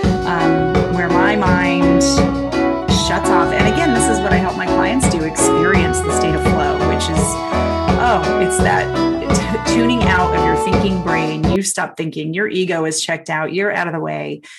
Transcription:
0.03 fingered electric bass A1, violin section C#4 B4 F#5, tenor saxophone F#4, kick, closed hi-hat
0.22 closed hi-hat
0.38 grand piano B3 C#4 E4 F#4, clean electric guitar C#4 F#4 B4, tenor saxophone F#4, closed hi-hat
0.58 fingered electric bass B1
0.75 fingered electric bass B1, kick, cross-stick, closed hi-hat
0.93 closed hi-hat
1.09 fingered electric bass C#2, grand piano B3 C#4 E4 F#4, tenor saxophone B3, clean electric guitar C#4 F#4 B4, closed hi-hat
1.46 tenor saxophone C#4, kick, closed hi-hat
1.64 closed hi-hat
1.81 fingered electric bass C#2, grand piano B3 C#4 E4 F#4, clean electric guitar C#4 F#4 B4, closed hi-hat
1.99 closed hi-hat
2.17 fingered electric bass B1, kick, cross-stick, closed hi-hat
2.34 closed hi-hat
2.47 tenor saxophone D#4
2.52 grand piano B3 C#4 E4 F#4, clean electric guitar C#4 F#4 B4, tenor saxophone E4, closed hi-hat
2.82 tenor saxophone F#4
2.88 fingered electric bass D2, tenor saxophone E4, violin section F#4 E5 A5, kick, closed hi-hat
3.06 closed hi-hat
3.23 grand piano A3 C#4 E4 F#4, clean electric guitar E4 F#4 C#5, tenor saxophone F#4, closed hi-hat
3.42 fingered electric bass B1, closed hi-hat
3.60 fingered electric bass C#2, kick, cross-stick, closed hi-hat
3.77 muted clean electric guitar stroke, closed hi-hat
3.95 fingered electric bass D2, grand piano A3 C#4 E4 F#4, clean electric guitar E4 F#4 C#5, closed hi-hat
4.31 kick, closed hi-hat
4.49 closed hi-hat
4.66 fingered electric bass B1, grand piano A3 C#4 E4 F#4, clean electric guitar E4 F#4 C#5, closed hi-hat
4.85 closed hi-hat
5.03 fingered electric bass A1, kick, cross-stick, closed hi-hat
5.20 closed hi-hat
5.37 fingered electric bass B1, grand piano A3 C#4 E4 F#4, clean electric guitar E4 F#4 C#5, tenor saxophone G#4, cross-stick, closed hi-hat
5.57 closed hi-hat
5.74 fingered electric bass E2, tenor saxophone F#4, violin section G#4 F#5 C#6, kick, closed hi-hat
5.93 closed hi-hat
6.04 tenor saxophone G#4
6.09 grand piano G#3 B3 D4 F#4, clean electric guitar F#4 G#4 D5, tenor saxophone F#4, closed hi-hat
6.28 fingered electric bass D2, closed hi-hat
6.45 fingered electric bass D2, kick, cross-stick, closed hi-hat
6.63 closed hi-hat
6.80 fingered electric bass E2, grand piano G#3 B3 D4 F#4, tenor saxophone D4, clean electric guitar F#4 G#4 D5, closed hi-hat
7.11 tenor saxophone D#4
7.16 tenor saxophone E4, kick, closed hi-hat
7.34 closed hi-hat
7.51 fingered electric bass E2, grand piano G#3 B3 D4 F#4, tenor saxophone E4, clean electric guitar F#4 G#4 D5, closed hi-hat
7.71 closed hi-hat
7.88 fingered electric bass D2, tenor saxophone F#4, kick, cross-stick, closed hi-hat
8.06 closed hi-hat
8.23 grand piano G#3 B3 D4 F#4, clean electric guitar F#4 G#4 D5, tenor saxophone F#4, closed hi-hat
8.59 fingered electric bass C2, violin section E4 E5 B5, kick, closed hi-hat
8.77 closed hi-hat
8.94 grand piano G3 B3 D4 E4, clean electric guitar E4 B4 D5, tenor saxophone E4, closed hi-hat
9.14 fingered electric bass A1
9.24 tenor saxophone C#4
9.30 fingered electric bass B1, tenor saxophone D4, kick, cross-stick, closed hi-hat
9.48 muted clean electric guitar stroke, closed hi-hat
9.65 fingered electric bass C2, grand piano G3 B3 D4 E4, clean electric guitar E4 B4 D5, tenor saxophone E4, closed hi-hat
10.01 fingered electric bass E2, violin section F#4 D5 A5, tenor saxophone A4, kick, closed hi-hat
10.19 fingered electric bass D2, closed hi-hat
10.36 fingered electric bass C#2, grand piano A3 B3 D4 F#4, clean electric guitar F#4 A4 D5, closed hi-hat
10.54 closed hi-hat
10.72 fingered electric bass B1, kick, cross-stick, closed hi-hat
10.90 closed hi-hat
11.07 grand piano A3 B3 D4 F#4, clean electric guitar F#4 A4 D5, open hi-hat
11.26 closed hi-hat
11.43 fingered electric bass A1, saxophone section B3 C#4 E4, kick, closed hi-hat

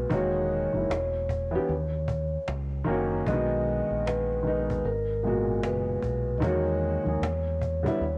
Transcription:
Already playing: upright piano A#2 B2 G#3 F#4, vibraphone B4
0.09 fingered electric bass E1, upright piano D#3 G#3 A#3, vibraphone C#5, cajon bass
0.14 upright piano F#4
0.34 cajon slap
0.50 cajon slap
0.73 fingered electric bass F#1, upright piano D#3 G#3 A#3 E4
0.90 fingered electric bass E1, cajon slap
1.15 cajon slap
1.29 cajon bass
1.51 upright piano E3 B3 D4
1.55 upright piano G4
1.69 fingered electric bass D#2, cajon slap
1.91 cajon slap
2.08 cajon bass
2.48 fingered electric bass C#2, cajon slap
2.69 cajon slap
2.84 fingered electric bass F#1, upright piano D#3 A#3 C#4, cajon slap
2.89 upright piano F#4
3.13 cajon slap
3.26 fingered electric bass B1, upright piano D3 G#3 B3, vibraphone D#5, cajon bass
3.30 upright piano D#3 F#4
3.51 cajon slap
3.67 cajon slap
3.91 fingered electric bass A#1
4.06 vibraphone B4, cajon slap
4.31 cajon slap
4.43 upright piano D#3 G#3 B3
4.47 upright piano D#4, cajon slap
4.70 cajon bass
4.85 fingered electric bass G#1, vibraphone A#4, cajon slap
5.08 cajon slap
5.22 upright piano A#2 B2 G#3, cajon slap
5.27 upright piano F#4
5.64 fingered electric bass F#1, vibraphone B4, cajon slap
5.85 cajon slap
6.03 fingered electric bass B1, cajon bass
6.28 cajon slap
6.38 upright piano D#3 G#3, vibraphone D#5
6.42 fingered electric bass E2, upright piano A#3 F#4, vibraphone C#5, cajon bass
6.66 cajon slap
6.83 cajon slap
7.04 fingered electric bass D#2, upright piano D#3 G#3 A#3, cajon slap
7.08 upright piano G#4
7.22 fingered electric bass E2, cajon slap
7.47 cajon slap
7.61 cajon bass
7.83 upright piano D3 G3 B3, cajon bass
7.87 upright piano E4
8.01 fingered electric bass D#2, cajon slap

